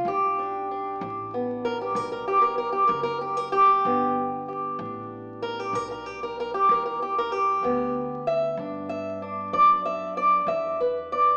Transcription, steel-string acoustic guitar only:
0, 0, Header, 1, 2, 480
1, 0, Start_track
1, 0, Key_signature, 1, "major"
1, 0, Tempo, 630915
1, 42, Time_signature, 12, 3, 24, 8
1, 8643, End_track
2, 0, Start_track
2, 0, Title_t, "Steel-string acoustic guitar"
2, 0, Program_c, 0, 25
2, 47, Note_on_c, 0, 43, 81
2, 58, Note_on_c, 0, 67, 92
2, 293, Note_on_c, 0, 62, 51
2, 476, Note_off_c, 0, 43, 0
2, 537, Note_off_c, 0, 62, 0
2, 540, Note_on_c, 0, 62, 50
2, 773, Note_on_c, 0, 43, 72
2, 778, Note_off_c, 0, 62, 0
2, 781, Note_on_c, 0, 62, 49
2, 1009, Note_off_c, 0, 67, 0
2, 1019, Note_on_c, 0, 59, 45
2, 1199, Note_off_c, 0, 43, 0
2, 1254, Note_on_c, 0, 70, 101
2, 1367, Note_off_c, 0, 70, 0
2, 1379, Note_on_c, 0, 67, 75
2, 1489, Note_on_c, 0, 43, 70
2, 1492, Note_off_c, 0, 67, 0
2, 1492, Note_on_c, 0, 70, 95
2, 1602, Note_off_c, 0, 70, 0
2, 1611, Note_on_c, 0, 70, 81
2, 1726, Note_off_c, 0, 70, 0
2, 1731, Note_on_c, 0, 67, 89
2, 1834, Note_off_c, 0, 67, 0
2, 1837, Note_on_c, 0, 70, 85
2, 1918, Note_off_c, 0, 43, 0
2, 1952, Note_off_c, 0, 70, 0
2, 1961, Note_on_c, 0, 70, 95
2, 2070, Note_off_c, 0, 70, 0
2, 2073, Note_on_c, 0, 67, 82
2, 2183, Note_off_c, 0, 67, 0
2, 2186, Note_on_c, 0, 70, 99
2, 2298, Note_off_c, 0, 70, 0
2, 2307, Note_on_c, 0, 70, 100
2, 2434, Note_off_c, 0, 70, 0
2, 2444, Note_on_c, 0, 67, 83
2, 2563, Note_off_c, 0, 67, 0
2, 2563, Note_on_c, 0, 70, 83
2, 2676, Note_off_c, 0, 70, 0
2, 2679, Note_on_c, 0, 67, 104
2, 2929, Note_on_c, 0, 43, 82
2, 2931, Note_off_c, 0, 59, 0
2, 2934, Note_on_c, 0, 59, 56
2, 3160, Note_off_c, 0, 67, 0
2, 3357, Note_off_c, 0, 43, 0
2, 3411, Note_on_c, 0, 67, 49
2, 3634, Note_off_c, 0, 62, 0
2, 3644, Note_on_c, 0, 43, 66
2, 3645, Note_on_c, 0, 62, 45
2, 4076, Note_off_c, 0, 43, 0
2, 4124, Note_off_c, 0, 67, 0
2, 4127, Note_on_c, 0, 70, 102
2, 4256, Note_off_c, 0, 70, 0
2, 4256, Note_on_c, 0, 67, 85
2, 4364, Note_on_c, 0, 43, 70
2, 4375, Note_off_c, 0, 67, 0
2, 4375, Note_on_c, 0, 70, 80
2, 4489, Note_off_c, 0, 70, 0
2, 4496, Note_on_c, 0, 70, 89
2, 4610, Note_off_c, 0, 70, 0
2, 4610, Note_on_c, 0, 67, 88
2, 4726, Note_off_c, 0, 67, 0
2, 4740, Note_on_c, 0, 70, 91
2, 4795, Note_off_c, 0, 43, 0
2, 4851, Note_off_c, 0, 70, 0
2, 4868, Note_on_c, 0, 70, 96
2, 4974, Note_off_c, 0, 70, 0
2, 4977, Note_on_c, 0, 67, 77
2, 5084, Note_on_c, 0, 43, 73
2, 5090, Note_off_c, 0, 67, 0
2, 5108, Note_on_c, 0, 70, 88
2, 5206, Note_off_c, 0, 70, 0
2, 5216, Note_on_c, 0, 70, 88
2, 5329, Note_off_c, 0, 70, 0
2, 5343, Note_on_c, 0, 67, 88
2, 5453, Note_off_c, 0, 67, 0
2, 5465, Note_on_c, 0, 70, 88
2, 5516, Note_off_c, 0, 43, 0
2, 5568, Note_off_c, 0, 70, 0
2, 5568, Note_on_c, 0, 67, 108
2, 5803, Note_on_c, 0, 43, 85
2, 5804, Note_off_c, 0, 59, 0
2, 5813, Note_on_c, 0, 59, 58
2, 6046, Note_off_c, 0, 67, 0
2, 6236, Note_off_c, 0, 43, 0
2, 6293, Note_on_c, 0, 76, 103
2, 6525, Note_off_c, 0, 62, 0
2, 6529, Note_off_c, 0, 76, 0
2, 6532, Note_on_c, 0, 43, 67
2, 6536, Note_on_c, 0, 62, 51
2, 6766, Note_on_c, 0, 76, 85
2, 6961, Note_off_c, 0, 43, 0
2, 7005, Note_off_c, 0, 76, 0
2, 7012, Note_off_c, 0, 62, 0
2, 7015, Note_on_c, 0, 62, 52
2, 7252, Note_on_c, 0, 74, 95
2, 7489, Note_off_c, 0, 74, 0
2, 7497, Note_on_c, 0, 76, 87
2, 7731, Note_off_c, 0, 76, 0
2, 7738, Note_on_c, 0, 74, 97
2, 7968, Note_on_c, 0, 43, 70
2, 7970, Note_off_c, 0, 74, 0
2, 7973, Note_on_c, 0, 76, 92
2, 8209, Note_off_c, 0, 76, 0
2, 8217, Note_off_c, 0, 62, 0
2, 8220, Note_on_c, 0, 71, 80
2, 8399, Note_off_c, 0, 43, 0
2, 8452, Note_off_c, 0, 71, 0
2, 8461, Note_on_c, 0, 74, 91
2, 8643, Note_off_c, 0, 59, 0
2, 8643, Note_off_c, 0, 74, 0
2, 8643, End_track
0, 0, End_of_file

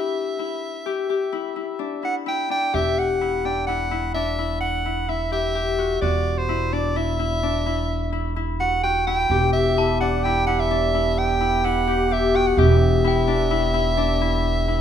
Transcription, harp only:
0, 0, Header, 1, 2, 480
1, 0, Start_track
1, 0, Key_signature, 1, "minor"
1, 0, Tempo, 468384
1, 2811, Time_signature, 7, 2, 24, 8
1, 15176, End_track
2, 0, Start_track
2, 0, Title_t, "Harp"
2, 0, Program_c, 0, 46
2, 0, Note_on_c, 0, 62, 59
2, 0, Note_on_c, 0, 64, 61
2, 0, Note_on_c, 0, 67, 52
2, 396, Note_off_c, 0, 64, 0
2, 401, Note_on_c, 0, 64, 57
2, 876, Note_off_c, 0, 67, 0
2, 880, Note_on_c, 0, 67, 64
2, 1119, Note_off_c, 0, 67, 0
2, 1123, Note_on_c, 0, 67, 57
2, 1354, Note_off_c, 0, 64, 0
2, 1358, Note_on_c, 0, 64, 64
2, 1594, Note_off_c, 0, 64, 0
2, 1598, Note_on_c, 0, 64, 52
2, 1831, Note_off_c, 0, 62, 0
2, 1835, Note_on_c, 0, 62, 56
2, 2075, Note_off_c, 0, 64, 0
2, 2079, Note_on_c, 0, 64, 50
2, 2313, Note_off_c, 0, 64, 0
2, 2317, Note_on_c, 0, 64, 60
2, 2557, Note_off_c, 0, 62, 0
2, 2561, Note_on_c, 0, 62, 57
2, 2799, Note_off_c, 0, 67, 0
2, 2803, Note_on_c, 0, 67, 67
2, 3287, Note_off_c, 0, 64, 0
2, 3291, Note_on_c, 0, 64, 65
2, 3530, Note_off_c, 0, 62, 0
2, 3534, Note_on_c, 0, 62, 61
2, 3768, Note_off_c, 0, 64, 0
2, 3773, Note_on_c, 0, 64, 66
2, 4005, Note_off_c, 0, 64, 0
2, 4009, Note_on_c, 0, 64, 64
2, 4248, Note_off_c, 0, 62, 0
2, 4252, Note_on_c, 0, 62, 64
2, 4491, Note_off_c, 0, 64, 0
2, 4495, Note_on_c, 0, 64, 59
2, 4973, Note_off_c, 0, 64, 0
2, 4977, Note_on_c, 0, 64, 58
2, 5209, Note_off_c, 0, 64, 0
2, 5213, Note_on_c, 0, 64, 54
2, 5215, Note_off_c, 0, 67, 0
2, 5449, Note_on_c, 0, 67, 58
2, 5684, Note_off_c, 0, 67, 0
2, 5688, Note_on_c, 0, 67, 57
2, 5928, Note_on_c, 0, 66, 58
2, 5990, Note_off_c, 0, 67, 0
2, 6166, Note_off_c, 0, 66, 0
2, 6170, Note_on_c, 0, 66, 69
2, 6645, Note_off_c, 0, 64, 0
2, 6649, Note_on_c, 0, 64, 64
2, 6889, Note_off_c, 0, 62, 0
2, 6893, Note_on_c, 0, 62, 64
2, 7128, Note_off_c, 0, 64, 0
2, 7132, Note_on_c, 0, 64, 66
2, 7368, Note_off_c, 0, 64, 0
2, 7372, Note_on_c, 0, 64, 67
2, 7610, Note_off_c, 0, 62, 0
2, 7614, Note_on_c, 0, 62, 64
2, 7848, Note_off_c, 0, 64, 0
2, 7852, Note_on_c, 0, 64, 67
2, 8321, Note_off_c, 0, 64, 0
2, 8326, Note_on_c, 0, 64, 60
2, 8567, Note_off_c, 0, 64, 0
2, 8571, Note_on_c, 0, 64, 61
2, 8667, Note_off_c, 0, 66, 0
2, 8818, Note_on_c, 0, 66, 58
2, 9051, Note_off_c, 0, 66, 0
2, 9056, Note_on_c, 0, 66, 61
2, 9293, Note_off_c, 0, 64, 0
2, 9297, Note_on_c, 0, 64, 68
2, 9539, Note_on_c, 0, 67, 73
2, 9601, Note_off_c, 0, 66, 0
2, 10014, Note_off_c, 0, 64, 0
2, 10018, Note_on_c, 0, 64, 69
2, 10255, Note_off_c, 0, 62, 0
2, 10259, Note_on_c, 0, 62, 71
2, 10501, Note_off_c, 0, 64, 0
2, 10505, Note_on_c, 0, 64, 70
2, 10731, Note_off_c, 0, 64, 0
2, 10735, Note_on_c, 0, 64, 71
2, 10970, Note_off_c, 0, 62, 0
2, 10974, Note_on_c, 0, 62, 70
2, 11213, Note_off_c, 0, 64, 0
2, 11217, Note_on_c, 0, 64, 65
2, 11685, Note_off_c, 0, 64, 0
2, 11689, Note_on_c, 0, 64, 65
2, 11924, Note_off_c, 0, 64, 0
2, 11928, Note_on_c, 0, 64, 65
2, 11951, Note_off_c, 0, 67, 0
2, 12170, Note_on_c, 0, 67, 60
2, 12408, Note_off_c, 0, 67, 0
2, 12412, Note_on_c, 0, 67, 67
2, 12652, Note_on_c, 0, 66, 66
2, 12713, Note_off_c, 0, 67, 0
2, 12894, Note_on_c, 0, 67, 79
2, 12956, Note_off_c, 0, 66, 0
2, 13363, Note_off_c, 0, 64, 0
2, 13367, Note_on_c, 0, 64, 72
2, 13600, Note_off_c, 0, 62, 0
2, 13604, Note_on_c, 0, 62, 73
2, 13838, Note_off_c, 0, 64, 0
2, 13842, Note_on_c, 0, 64, 71
2, 14076, Note_off_c, 0, 64, 0
2, 14080, Note_on_c, 0, 64, 72
2, 14315, Note_off_c, 0, 62, 0
2, 14319, Note_on_c, 0, 62, 76
2, 14563, Note_off_c, 0, 64, 0
2, 14567, Note_on_c, 0, 64, 74
2, 15041, Note_off_c, 0, 64, 0
2, 15045, Note_on_c, 0, 64, 65
2, 15176, Note_off_c, 0, 62, 0
2, 15176, Note_off_c, 0, 64, 0
2, 15176, Note_off_c, 0, 67, 0
2, 15176, End_track
0, 0, End_of_file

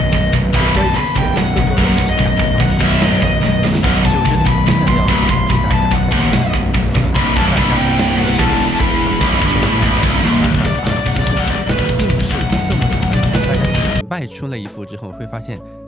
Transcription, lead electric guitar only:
0, 0, Header, 1, 2, 480
1, 0, Start_track
1, 0, Tempo, 412939
1, 624, Time_signature, 4, 2, 24, 8
1, 16284, End_track
2, 0, Start_track
2, 0, Title_t, "Lead electric guitar"
2, 0, Program_c, 0, 29
2, 0, Note_on_c, 0, 75, 92
2, 358, Note_off_c, 0, 75, 0
2, 654, Note_on_c, 0, 83, 96
2, 883, Note_off_c, 0, 83, 0
2, 888, Note_on_c, 0, 81, 100
2, 1117, Note_off_c, 0, 81, 0
2, 1122, Note_on_c, 0, 83, 91
2, 1362, Note_off_c, 0, 83, 0
2, 1366, Note_on_c, 0, 79, 99
2, 1581, Note_off_c, 0, 79, 0
2, 1597, Note_on_c, 0, 78, 98
2, 1928, Note_off_c, 0, 78, 0
2, 1948, Note_on_c, 0, 78, 92
2, 2395, Note_off_c, 0, 78, 0
2, 2428, Note_on_c, 0, 75, 91
2, 3026, Note_on_c, 0, 78, 88
2, 3048, Note_off_c, 0, 75, 0
2, 3276, Note_off_c, 0, 78, 0
2, 3285, Note_on_c, 0, 76, 96
2, 3502, Note_off_c, 0, 76, 0
2, 3519, Note_on_c, 0, 75, 99
2, 3739, Note_off_c, 0, 75, 0
2, 3758, Note_on_c, 0, 75, 106
2, 4202, Note_off_c, 0, 75, 0
2, 4463, Note_on_c, 0, 78, 90
2, 4691, Note_off_c, 0, 78, 0
2, 4708, Note_on_c, 0, 81, 102
2, 5186, Note_off_c, 0, 81, 0
2, 5190, Note_on_c, 0, 83, 107
2, 5414, Note_off_c, 0, 83, 0
2, 5428, Note_on_c, 0, 83, 110
2, 5661, Note_off_c, 0, 83, 0
2, 5665, Note_on_c, 0, 84, 114
2, 5904, Note_off_c, 0, 84, 0
2, 5909, Note_on_c, 0, 83, 110
2, 6152, Note_off_c, 0, 83, 0
2, 6157, Note_on_c, 0, 84, 99
2, 6389, Note_off_c, 0, 84, 0
2, 6394, Note_on_c, 0, 83, 100
2, 6640, Note_off_c, 0, 83, 0
2, 6647, Note_on_c, 0, 81, 101
2, 6886, Note_off_c, 0, 81, 0
2, 6891, Note_on_c, 0, 78, 83
2, 7554, Note_off_c, 0, 78, 0
2, 8308, Note_on_c, 0, 83, 106
2, 8555, Note_off_c, 0, 83, 0
2, 8563, Note_on_c, 0, 81, 105
2, 8626, Note_off_c, 0, 81, 0
2, 8809, Note_on_c, 0, 83, 94
2, 9029, Note_on_c, 0, 79, 97
2, 9045, Note_off_c, 0, 83, 0
2, 9508, Note_off_c, 0, 79, 0
2, 9513, Note_on_c, 0, 78, 89
2, 9749, Note_on_c, 0, 81, 99
2, 9755, Note_off_c, 0, 78, 0
2, 10219, Note_off_c, 0, 81, 0
2, 10224, Note_on_c, 0, 83, 94
2, 11614, Note_off_c, 0, 83, 0
2, 12400, Note_on_c, 0, 74, 96
2, 12506, Note_off_c, 0, 74, 0
2, 12537, Note_on_c, 0, 78, 85
2, 12635, Note_off_c, 0, 78, 0
2, 12645, Note_on_c, 0, 74, 73
2, 12749, Note_off_c, 0, 74, 0
2, 12764, Note_on_c, 0, 74, 85
2, 12868, Note_off_c, 0, 74, 0
2, 12875, Note_on_c, 0, 78, 78
2, 12983, Note_off_c, 0, 78, 0
2, 13009, Note_on_c, 0, 74, 74
2, 13110, Note_off_c, 0, 74, 0
2, 13137, Note_on_c, 0, 74, 89
2, 13235, Note_off_c, 0, 74, 0
2, 13244, Note_on_c, 0, 78, 77
2, 13348, Note_off_c, 0, 78, 0
2, 13372, Note_on_c, 0, 74, 88
2, 13588, Note_off_c, 0, 74, 0
2, 13602, Note_on_c, 0, 71, 83
2, 14056, Note_off_c, 0, 71, 0
2, 14320, Note_on_c, 0, 78, 103
2, 15240, Note_off_c, 0, 78, 0
2, 15275, Note_on_c, 0, 74, 89
2, 15499, Note_off_c, 0, 74, 0
2, 15512, Note_on_c, 0, 71, 81
2, 15737, Note_off_c, 0, 71, 0
2, 15764, Note_on_c, 0, 75, 92
2, 16284, Note_off_c, 0, 75, 0
2, 16284, End_track
0, 0, End_of_file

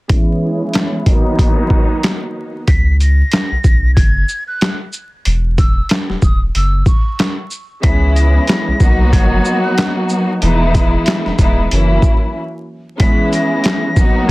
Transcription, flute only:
0, 0, Header, 1, 2, 480
1, 0, Start_track
1, 0, Tempo, 645161
1, 73, Time_signature, 4, 2, 24, 8
1, 10643, End_track
2, 0, Start_track
2, 0, Title_t, "Flute"
2, 0, Program_c, 0, 73
2, 1992, Note_on_c, 0, 95, 109
2, 2208, Note_off_c, 0, 95, 0
2, 2251, Note_on_c, 0, 94, 90
2, 2932, Note_off_c, 0, 94, 0
2, 2939, Note_on_c, 0, 92, 83
2, 3301, Note_off_c, 0, 92, 0
2, 3330, Note_on_c, 0, 90, 81
2, 3547, Note_off_c, 0, 90, 0
2, 4155, Note_on_c, 0, 88, 87
2, 4370, Note_off_c, 0, 88, 0
2, 4641, Note_on_c, 0, 87, 78
2, 4762, Note_off_c, 0, 87, 0
2, 4885, Note_on_c, 0, 88, 101
2, 5096, Note_off_c, 0, 88, 0
2, 5114, Note_on_c, 0, 85, 76
2, 5469, Note_off_c, 0, 85, 0
2, 5826, Note_on_c, 0, 95, 108
2, 6045, Note_off_c, 0, 95, 0
2, 6067, Note_on_c, 0, 94, 84
2, 6760, Note_off_c, 0, 94, 0
2, 6789, Note_on_c, 0, 92, 83
2, 7147, Note_off_c, 0, 92, 0
2, 7170, Note_on_c, 0, 90, 80
2, 7387, Note_off_c, 0, 90, 0
2, 9672, Note_on_c, 0, 95, 107
2, 9888, Note_off_c, 0, 95, 0
2, 9931, Note_on_c, 0, 94, 87
2, 10612, Note_off_c, 0, 94, 0
2, 10620, Note_on_c, 0, 92, 85
2, 10643, Note_off_c, 0, 92, 0
2, 10643, End_track
0, 0, End_of_file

